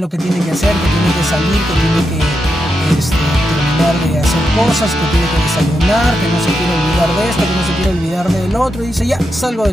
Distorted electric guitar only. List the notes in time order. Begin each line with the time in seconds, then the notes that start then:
0.63 E2 B2 E3
0.85 G#2 D#3 G#3
1.07 D3 A3 D4
1.53 B2 F#3 B3
1.75 A2 E3 A3
1.99 E2 B2
2.20 B2 F#3 B3
2.44 E2 B2 E3
2.67 F#2 C#3 F#3
2.90 E2 B2
3.11 E2 B2 E3
3.34 A2 E3 A3
3.58 B2 F#3 B3
4.02 E2 B2
4.24 E2 B2 E3
4.47 G#2 D#3 G#3
4.69 D3 A3 D4
5.13 B2 F#3 B3
5.37 A2 E3 A3
5.60 E2 B2
5.80 B2 F#3 B3
6.02 A2 E3 A3
6.47 B2 F#3 B3
7.38 C#3 G#3 C#4